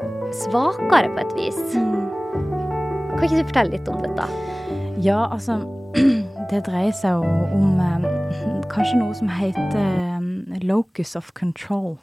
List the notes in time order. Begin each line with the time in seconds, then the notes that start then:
0.01 A2 C#5
0.21 B4
0.41 A4
0.61 B4
0.79 G3 A3 C#4 A4
1.01 G4
1.19 A4
1.38 G4
1.57 E4
1.75 F#4
1.93 G4
2.12 A4
2.33 D2 G4
2.52 F#4
2.71 A4
2.91 G4
3.10 D2 A4
3.89 F#3 A3 D4 F#4
4.09 G4
4.29 A4
4.48 F#4
4.67 G2 G4
5.51 G3 B3 D4
5.94 D5
6.36 E5 G5
6.59 E5
6.81 E5
7.21 G1 G2 E5
7.63 D3
8.03 B3 D5
8.41 D4
8.80 E4 F#5
9.55 G1 G2 G5
9.93 E3